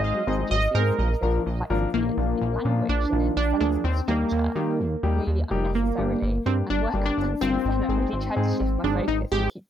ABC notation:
X:1
M:4/4
L:1/16
Q:1/4=126
K:Bbmix
V:1 name="Analog polysynth"
e4 e2 B6 z4 | B,8 D4 D2 D2 | C2 B,12 z2 | B,6 C2 D3 D3 C2- |
C8- C2 D2 E2 G2 |]
V:2 name="Grand piano"
[A,CEAc]2 [A,CEAc]2 z2 [A,CEAc]2 z2 [F,B,DFB]2 z2 [F,B,DFB]2 | z2 [F,B,DF]2 z2 [F,B,DF]2 z2 [F,B,DF]2 z2 [F,B,DA]2 | z2 [G,B,EG]2 z2 [G,B,EG]2 z2 [G,B,EG]2 z2 [G,B,EG]2 | z2 [G,B,DG]2 z2 [G,B,DG]2 z2 [G,B,DG]2 z2 [G,B,DF]2 |
z2 [A,CEA]2 z2 [A,CEA]2 z2 [A,CEA]2 z2 [A,CEA]2 |]
V:3 name="Analog synth bass" clef=bass
A,,,2 A,,,2 A,,,2 A,,2 B,,,2 B,,,2 B,,,2 A,,,2 | B,,,2 B,,,2 B,,,2 B,,2 B,,,2 B,,,2 B,,,2 D,,2 | E,,2 E,,2 E,,2 E,2 E,,2 E,,2 E,,2 F,,,2 | G,,,2 G,,,2 G,,,2 G,,2 G,,,2 G,,,2 G,,,2 G,,,2 |
A,,,2 A,,,2 A,,,2 A,,2 A,,,2 A,,,2 A,,,2 A,,,2 |]